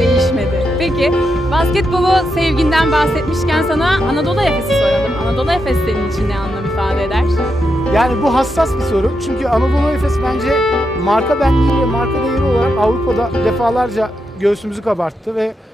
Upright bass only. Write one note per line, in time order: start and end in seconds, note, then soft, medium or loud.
0.00 0.25 F2 loud
0.41 0.72 C2 medium
0.88 1.19 F2 loud
1.36 1.67 C2 loud
1.84 2.15 F2 loud
2.32 2.63 C2 medium
2.80 3.11 A#1 loud
3.28 3.59 F2 loud
3.76 4.07 G1 loud
4.24 4.55 G#1 loud
4.72 5.04 A1 loud
5.21 5.52 A1 loud
5.69 6.01 D2 medium
6.18 6.49 A1 loud
6.67 6.98 D2 medium
7.14 7.45 D2 loud
7.62 7.92 C2 medium
8.10 8.40 E2 medium
8.57 8.88 F2 loud
9.04 9.36 E2 medium
9.53 9.84 D2 loud
10.01 10.32 A1 medium
10.48 10.79 D2 loud
10.96 11.26 D2 medium
11.43 11.74 C2 loud
11.90 12.21 E2 medium
12.37 12.68 F2 loud
12.85 13.08 D2 medium
13.09 13.31 E2 medium
13.33 13.56 F1 medium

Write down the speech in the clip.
Değişmedi. Peki basketbolu sevginden bahsetmişken sana Anadolu Efes'i soralım. Anadolu Efes senin için ne anlam ifade eder? Yani bu hassas bir soru. Çünkü Anadolu Efes bence marka benliği ve marka değeri olarak Avrupa'da defalarca göğsümüzü kabarttı ve